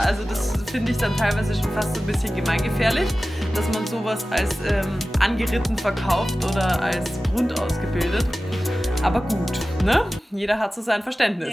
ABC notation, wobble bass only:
X:1
M:4/4
L:1/16
Q:"Swing 16ths" 1/4=94
K:G#m
V:1 name="Wobble bass" clef=bass
G,,,3 z12 z | z2 G,,,2 D,,3 z4 C,, z4 | B,,,3 z12 z | z2 B,,,2 F,,3 B,,,2 z3 D,,2 z2 |]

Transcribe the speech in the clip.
Also das finde ich dann teilweise schon fast so ein bisschen gemeingefährlich, dass man sowas als ähm, angeritten verkauft oder als Grund ausgebildet. Aber gut, ne? Jeder hat so sein Verständnis.